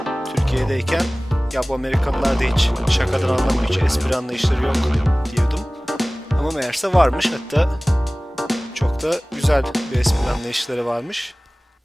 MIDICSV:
0, 0, Header, 1, 6, 480
1, 0, Start_track
1, 0, Key_signature, -2, "minor"
1, 0, Tempo, 625000
1, 286, Time_signature, 4, 2, 24, 8
1, 9048, End_track
2, 0, Start_track
2, 0, Title_t, "Clav"
2, 0, Program_c, 0, 7
2, 46, Note_on_c, 0, 60, 93
2, 47, Note_on_c, 0, 63, 85
2, 47, Note_on_c, 0, 67, 87
2, 47, Note_on_c, 0, 69, 103
2, 265, Note_off_c, 0, 60, 0
2, 265, Note_off_c, 0, 63, 0
2, 265, Note_off_c, 0, 67, 0
2, 265, Note_off_c, 0, 69, 0
2, 287, Note_on_c, 0, 62, 63
2, 288, Note_on_c, 0, 58, 69
2, 288, Note_on_c, 0, 65, 66
2, 288, Note_on_c, 0, 69, 78
2, 641, Note_off_c, 0, 62, 0
2, 641, Note_off_c, 0, 69, 0
2, 642, Note_off_c, 0, 58, 0
2, 642, Note_off_c, 0, 65, 0
2, 678, Note_on_c, 0, 58, 84
2, 678, Note_on_c, 0, 62, 79
2, 678, Note_on_c, 0, 65, 77
2, 678, Note_on_c, 0, 69, 90
2, 731, Note_off_c, 0, 58, 0
2, 731, Note_off_c, 0, 62, 0
2, 731, Note_off_c, 0, 65, 0
2, 731, Note_off_c, 0, 69, 0
2, 1008, Note_on_c, 0, 58, 70
2, 1008, Note_on_c, 0, 62, 64
2, 1008, Note_on_c, 0, 65, 63
2, 1008, Note_on_c, 0, 69, 78
2, 1151, Note_off_c, 0, 58, 0
2, 1151, Note_off_c, 0, 62, 0
2, 1151, Note_off_c, 0, 65, 0
2, 1151, Note_off_c, 0, 69, 0
2, 1486, Note_on_c, 0, 65, 64
2, 1487, Note_on_c, 0, 58, 70
2, 1487, Note_on_c, 0, 62, 63
2, 1487, Note_on_c, 0, 69, 77
2, 1601, Note_off_c, 0, 58, 0
2, 1601, Note_off_c, 0, 62, 0
2, 1601, Note_off_c, 0, 65, 0
2, 1601, Note_off_c, 0, 69, 0
2, 1638, Note_on_c, 0, 58, 87
2, 1638, Note_on_c, 0, 65, 79
2, 1639, Note_on_c, 0, 62, 80
2, 1639, Note_on_c, 0, 69, 93
2, 1691, Note_off_c, 0, 58, 0
2, 1691, Note_off_c, 0, 65, 0
2, 1692, Note_off_c, 0, 62, 0
2, 1692, Note_off_c, 0, 69, 0
2, 1966, Note_on_c, 0, 58, 74
2, 1967, Note_on_c, 0, 62, 67
2, 1967, Note_on_c, 0, 65, 68
2, 1967, Note_on_c, 0, 69, 82
2, 2111, Note_off_c, 0, 58, 0
2, 2111, Note_off_c, 0, 62, 0
2, 2111, Note_off_c, 0, 65, 0
2, 2111, Note_off_c, 0, 69, 0
2, 2206, Note_on_c, 0, 60, 70
2, 2206, Note_on_c, 0, 62, 65
2, 2206, Note_on_c, 0, 66, 66
2, 2206, Note_on_c, 0, 69, 78
2, 2560, Note_off_c, 0, 62, 0
2, 2560, Note_off_c, 0, 69, 0
2, 2561, Note_off_c, 0, 60, 0
2, 2561, Note_off_c, 0, 66, 0
2, 2597, Note_on_c, 0, 62, 78
2, 2597, Note_on_c, 0, 66, 79
2, 2598, Note_on_c, 0, 60, 85
2, 2598, Note_on_c, 0, 69, 94
2, 2651, Note_off_c, 0, 60, 0
2, 2651, Note_off_c, 0, 62, 0
2, 2651, Note_off_c, 0, 66, 0
2, 2651, Note_off_c, 0, 69, 0
2, 2926, Note_on_c, 0, 62, 65
2, 2926, Note_on_c, 0, 69, 76
2, 2927, Note_on_c, 0, 60, 70
2, 2927, Note_on_c, 0, 66, 65
2, 3070, Note_off_c, 0, 62, 0
2, 3071, Note_off_c, 0, 60, 0
2, 3071, Note_off_c, 0, 66, 0
2, 3071, Note_off_c, 0, 69, 0
2, 3406, Note_on_c, 0, 60, 70
2, 3406, Note_on_c, 0, 62, 64
2, 3406, Note_on_c, 0, 66, 64
2, 3406, Note_on_c, 0, 69, 78
2, 3520, Note_off_c, 0, 60, 0
2, 3520, Note_off_c, 0, 66, 0
2, 3521, Note_off_c, 0, 62, 0
2, 3521, Note_off_c, 0, 69, 0
2, 3556, Note_on_c, 0, 60, 86
2, 3556, Note_on_c, 0, 62, 79
2, 3556, Note_on_c, 0, 66, 78
2, 3556, Note_on_c, 0, 69, 95
2, 3610, Note_off_c, 0, 60, 0
2, 3610, Note_off_c, 0, 62, 0
2, 3610, Note_off_c, 0, 66, 0
2, 3610, Note_off_c, 0, 69, 0
2, 3886, Note_on_c, 0, 60, 74
2, 3886, Note_on_c, 0, 62, 68
2, 3886, Note_on_c, 0, 66, 67
2, 3887, Note_on_c, 0, 69, 82
2, 4030, Note_off_c, 0, 60, 0
2, 4030, Note_off_c, 0, 62, 0
2, 4030, Note_off_c, 0, 66, 0
2, 4031, Note_off_c, 0, 69, 0
2, 4127, Note_on_c, 0, 67, 65
2, 4128, Note_on_c, 0, 62, 75
2, 4128, Note_on_c, 0, 63, 69
2, 4128, Note_on_c, 0, 70, 79
2, 4481, Note_off_c, 0, 62, 0
2, 4481, Note_off_c, 0, 67, 0
2, 4482, Note_off_c, 0, 63, 0
2, 4482, Note_off_c, 0, 70, 0
2, 4518, Note_on_c, 0, 62, 87
2, 4518, Note_on_c, 0, 67, 80
2, 4518, Note_on_c, 0, 70, 97
2, 4519, Note_on_c, 0, 63, 80
2, 4571, Note_off_c, 0, 62, 0
2, 4571, Note_off_c, 0, 63, 0
2, 4571, Note_off_c, 0, 67, 0
2, 4571, Note_off_c, 0, 70, 0
2, 4846, Note_on_c, 0, 63, 66
2, 4846, Note_on_c, 0, 67, 65
2, 4847, Note_on_c, 0, 62, 70
2, 4847, Note_on_c, 0, 70, 78
2, 4990, Note_off_c, 0, 63, 0
2, 4990, Note_off_c, 0, 67, 0
2, 4991, Note_off_c, 0, 62, 0
2, 4991, Note_off_c, 0, 70, 0
2, 5325, Note_on_c, 0, 67, 66
2, 5326, Note_on_c, 0, 62, 72
2, 5326, Note_on_c, 0, 63, 64
2, 5326, Note_on_c, 0, 70, 77
2, 5440, Note_off_c, 0, 62, 0
2, 5440, Note_off_c, 0, 63, 0
2, 5440, Note_off_c, 0, 67, 0
2, 5440, Note_off_c, 0, 70, 0
2, 5475, Note_on_c, 0, 62, 88
2, 5476, Note_on_c, 0, 63, 83
2, 5476, Note_on_c, 0, 67, 80
2, 5476, Note_on_c, 0, 70, 96
2, 5530, Note_off_c, 0, 62, 0
2, 5530, Note_off_c, 0, 63, 0
2, 5530, Note_off_c, 0, 67, 0
2, 5530, Note_off_c, 0, 70, 0
2, 5806, Note_on_c, 0, 62, 76
2, 5806, Note_on_c, 0, 63, 70
2, 5806, Note_on_c, 0, 67, 69
2, 5807, Note_on_c, 0, 70, 80
2, 5950, Note_off_c, 0, 62, 0
2, 5950, Note_off_c, 0, 63, 0
2, 5950, Note_off_c, 0, 67, 0
2, 5951, Note_off_c, 0, 70, 0
2, 6046, Note_on_c, 0, 70, 82
2, 6047, Note_on_c, 0, 62, 75
2, 6047, Note_on_c, 0, 65, 67
2, 6047, Note_on_c, 0, 67, 67
2, 6401, Note_off_c, 0, 62, 0
2, 6401, Note_off_c, 0, 65, 0
2, 6401, Note_off_c, 0, 67, 0
2, 6401, Note_off_c, 0, 70, 0
2, 6437, Note_on_c, 0, 67, 80
2, 6438, Note_on_c, 0, 62, 87
2, 6438, Note_on_c, 0, 65, 80
2, 6438, Note_on_c, 0, 70, 97
2, 6491, Note_off_c, 0, 62, 0
2, 6491, Note_off_c, 0, 65, 0
2, 6491, Note_off_c, 0, 67, 0
2, 6491, Note_off_c, 0, 70, 0
2, 6767, Note_on_c, 0, 62, 73
2, 6767, Note_on_c, 0, 65, 66
2, 6767, Note_on_c, 0, 67, 66
2, 6767, Note_on_c, 0, 70, 78
2, 6911, Note_off_c, 0, 62, 0
2, 6911, Note_off_c, 0, 65, 0
2, 6911, Note_off_c, 0, 67, 0
2, 6911, Note_off_c, 0, 70, 0
2, 7247, Note_on_c, 0, 62, 69
2, 7247, Note_on_c, 0, 65, 65
2, 7247, Note_on_c, 0, 67, 65
2, 7248, Note_on_c, 0, 70, 80
2, 7361, Note_off_c, 0, 62, 0
2, 7361, Note_off_c, 0, 65, 0
2, 7361, Note_off_c, 0, 67, 0
2, 7362, Note_off_c, 0, 70, 0
2, 7398, Note_on_c, 0, 65, 79
2, 7398, Note_on_c, 0, 67, 81
2, 7399, Note_on_c, 0, 62, 86
2, 7399, Note_on_c, 0, 70, 96
2, 7451, Note_off_c, 0, 65, 0
2, 7451, Note_off_c, 0, 67, 0
2, 7451, Note_off_c, 0, 70, 0
2, 7452, Note_off_c, 0, 62, 0
2, 7728, Note_on_c, 0, 65, 78
2, 7728, Note_on_c, 0, 69, 93
2, 7729, Note_on_c, 0, 58, 86
2, 7729, Note_on_c, 0, 62, 75
2, 7917, Note_off_c, 0, 65, 0
2, 7917, Note_off_c, 0, 69, 0
2, 7918, Note_off_c, 0, 58, 0
2, 7918, Note_off_c, 0, 62, 0
2, 9048, End_track
3, 0, Start_track
3, 0, Title_t, "String section"
3, 0, Program_c, 1, 48
3, 0, Note_on_c, 1, 51, 81
3, 0, Note_on_c, 1, 57, 75
3, 0, Note_on_c, 1, 65, 92
3, 275, Note_off_c, 1, 51, 0
3, 275, Note_off_c, 1, 57, 0
3, 276, Note_off_c, 1, 65, 0
3, 9048, End_track
4, 0, Start_track
4, 0, Title_t, "Wobble bass"
4, 0, Program_c, 2, 39
4, 287, Note_on_c, 2, 31, 93
4, 512, Note_off_c, 2, 31, 0
4, 1486, Note_on_c, 2, 31, 94
4, 1712, Note_off_c, 2, 31, 0
4, 1726, Note_on_c, 2, 34, 97
4, 2192, Note_off_c, 2, 34, 0
4, 2206, Note_on_c, 2, 42, 96
4, 2572, Note_off_c, 2, 42, 0
4, 2597, Note_on_c, 2, 33, 95
4, 2813, Note_off_c, 2, 33, 0
4, 2836, Note_on_c, 2, 42, 93
4, 2911, Note_off_c, 2, 42, 0
4, 2926, Note_on_c, 2, 38, 98
4, 3152, Note_off_c, 2, 38, 0
4, 3405, Note_on_c, 2, 38, 97
4, 3871, Note_off_c, 2, 38, 0
4, 7727, Note_on_c, 2, 31, 94
4, 7950, Note_off_c, 2, 31, 0
4, 9048, End_track
5, 0, Start_track
5, 0, Title_t, "Sub drop"
5, 0, Program_c, 3, 103
5, 285, Note_on_c, 3, 60, 72
5, 2206, Note_off_c, 3, 60, 0
5, 9048, End_track
6, 0, Start_track
6, 0, Title_t, "Drums"
6, 196, Note_on_c, 9, 42, 37
6, 273, Note_off_c, 9, 42, 0
6, 286, Note_on_c, 9, 36, 114
6, 286, Note_on_c, 9, 42, 78
6, 362, Note_off_c, 9, 42, 0
6, 363, Note_off_c, 9, 36, 0
6, 437, Note_on_c, 9, 42, 37
6, 514, Note_off_c, 9, 42, 0
6, 678, Note_on_c, 9, 42, 54
6, 754, Note_off_c, 9, 42, 0
6, 767, Note_on_c, 9, 38, 117
6, 767, Note_on_c, 9, 42, 80
6, 844, Note_off_c, 9, 38, 0
6, 844, Note_off_c, 9, 42, 0
6, 1006, Note_on_c, 9, 36, 61
6, 1083, Note_off_c, 9, 36, 0
6, 1158, Note_on_c, 9, 42, 55
6, 1235, Note_off_c, 9, 42, 0
6, 1247, Note_on_c, 9, 42, 80
6, 1324, Note_off_c, 9, 42, 0
6, 1486, Note_on_c, 9, 36, 102
6, 1486, Note_on_c, 9, 40, 42
6, 1563, Note_off_c, 9, 36, 0
6, 1563, Note_off_c, 9, 40, 0
6, 1727, Note_on_c, 9, 38, 117
6, 1727, Note_on_c, 9, 42, 82
6, 1804, Note_off_c, 9, 38, 0
6, 1804, Note_off_c, 9, 42, 0
6, 1966, Note_on_c, 9, 36, 102
6, 2043, Note_off_c, 9, 36, 0
6, 2118, Note_on_c, 9, 42, 36
6, 2194, Note_off_c, 9, 42, 0
6, 2206, Note_on_c, 9, 36, 118
6, 2206, Note_on_c, 9, 42, 78
6, 2283, Note_off_c, 9, 36, 0
6, 2283, Note_off_c, 9, 42, 0
6, 2358, Note_on_c, 9, 42, 34
6, 2403, Note_off_c, 9, 42, 0
6, 2403, Note_on_c, 9, 42, 29
6, 2446, Note_off_c, 9, 42, 0
6, 2446, Note_on_c, 9, 42, 25
6, 2522, Note_off_c, 9, 42, 0
6, 2522, Note_on_c, 9, 42, 20
6, 2596, Note_off_c, 9, 42, 0
6, 2596, Note_on_c, 9, 42, 55
6, 2673, Note_off_c, 9, 42, 0
6, 2686, Note_on_c, 9, 38, 118
6, 2686, Note_on_c, 9, 42, 82
6, 2763, Note_off_c, 9, 38, 0
6, 2763, Note_off_c, 9, 42, 0
6, 2926, Note_on_c, 9, 36, 64
6, 3003, Note_off_c, 9, 36, 0
6, 3076, Note_on_c, 9, 42, 53
6, 3153, Note_off_c, 9, 42, 0
6, 3166, Note_on_c, 9, 42, 81
6, 3243, Note_off_c, 9, 42, 0
6, 3318, Note_on_c, 9, 38, 36
6, 3326, Note_off_c, 9, 38, 0
6, 3326, Note_on_c, 9, 38, 29
6, 3376, Note_off_c, 9, 38, 0
6, 3376, Note_on_c, 9, 38, 25
6, 3405, Note_off_c, 9, 38, 0
6, 3405, Note_on_c, 9, 38, 19
6, 3406, Note_on_c, 9, 36, 106
6, 3456, Note_off_c, 9, 38, 0
6, 3456, Note_on_c, 9, 38, 16
6, 3483, Note_off_c, 9, 36, 0
6, 3485, Note_off_c, 9, 38, 0
6, 3485, Note_on_c, 9, 38, 13
6, 3561, Note_off_c, 9, 38, 0
6, 3644, Note_on_c, 9, 38, 123
6, 3644, Note_on_c, 9, 42, 83
6, 3721, Note_off_c, 9, 38, 0
6, 3721, Note_off_c, 9, 42, 0
6, 3795, Note_on_c, 9, 40, 52
6, 3796, Note_on_c, 9, 36, 64
6, 3872, Note_off_c, 9, 40, 0
6, 3873, Note_off_c, 9, 36, 0
6, 3885, Note_on_c, 9, 36, 109
6, 3962, Note_off_c, 9, 36, 0
6, 4035, Note_on_c, 9, 40, 39
6, 4035, Note_on_c, 9, 42, 38
6, 4112, Note_off_c, 9, 40, 0
6, 4112, Note_off_c, 9, 42, 0
6, 4123, Note_on_c, 9, 42, 78
6, 4125, Note_on_c, 9, 36, 122
6, 4200, Note_off_c, 9, 42, 0
6, 4202, Note_off_c, 9, 36, 0
6, 4275, Note_on_c, 9, 42, 35
6, 4352, Note_off_c, 9, 42, 0
6, 4515, Note_on_c, 9, 42, 54
6, 4592, Note_off_c, 9, 42, 0
6, 4604, Note_on_c, 9, 38, 125
6, 4604, Note_on_c, 9, 42, 79
6, 4681, Note_off_c, 9, 38, 0
6, 4681, Note_off_c, 9, 42, 0
6, 4845, Note_on_c, 9, 36, 65
6, 4921, Note_off_c, 9, 36, 0
6, 4995, Note_on_c, 9, 42, 53
6, 5072, Note_off_c, 9, 42, 0
6, 5084, Note_on_c, 9, 42, 81
6, 5161, Note_off_c, 9, 42, 0
6, 5325, Note_on_c, 9, 36, 108
6, 5325, Note_on_c, 9, 40, 38
6, 5402, Note_off_c, 9, 36, 0
6, 5402, Note_off_c, 9, 40, 0
6, 5565, Note_on_c, 9, 38, 121
6, 5565, Note_on_c, 9, 42, 81
6, 5642, Note_off_c, 9, 38, 0
6, 5642, Note_off_c, 9, 42, 0
6, 5805, Note_on_c, 9, 36, 108
6, 5882, Note_off_c, 9, 36, 0
6, 6000, Note_on_c, 9, 42, 37
6, 6045, Note_off_c, 9, 42, 0
6, 6045, Note_on_c, 9, 36, 120
6, 6045, Note_on_c, 9, 42, 75
6, 6121, Note_off_c, 9, 42, 0
6, 6122, Note_off_c, 9, 36, 0
6, 6195, Note_on_c, 9, 42, 35
6, 6272, Note_off_c, 9, 42, 0
6, 6435, Note_on_c, 9, 42, 51
6, 6512, Note_off_c, 9, 42, 0
6, 6525, Note_on_c, 9, 38, 124
6, 6525, Note_on_c, 9, 42, 78
6, 6602, Note_off_c, 9, 38, 0
6, 6602, Note_off_c, 9, 42, 0
6, 6766, Note_on_c, 9, 36, 65
6, 6842, Note_off_c, 9, 36, 0
6, 6917, Note_on_c, 9, 42, 52
6, 6993, Note_off_c, 9, 42, 0
6, 7006, Note_on_c, 9, 42, 76
6, 7083, Note_off_c, 9, 42, 0
6, 7157, Note_on_c, 9, 38, 38
6, 7234, Note_off_c, 9, 38, 0
6, 7246, Note_on_c, 9, 36, 108
6, 7322, Note_off_c, 9, 36, 0
6, 7486, Note_on_c, 9, 38, 124
6, 7486, Note_on_c, 9, 42, 79
6, 7562, Note_off_c, 9, 38, 0
6, 7562, Note_off_c, 9, 42, 0
6, 7636, Note_on_c, 9, 36, 65
6, 7637, Note_on_c, 9, 40, 50
6, 7713, Note_off_c, 9, 36, 0
6, 7714, Note_off_c, 9, 40, 0
6, 7726, Note_on_c, 9, 36, 113
6, 7726, Note_on_c, 9, 49, 85
6, 7803, Note_off_c, 9, 36, 0
6, 7803, Note_off_c, 9, 49, 0
6, 9048, End_track
0, 0, End_of_file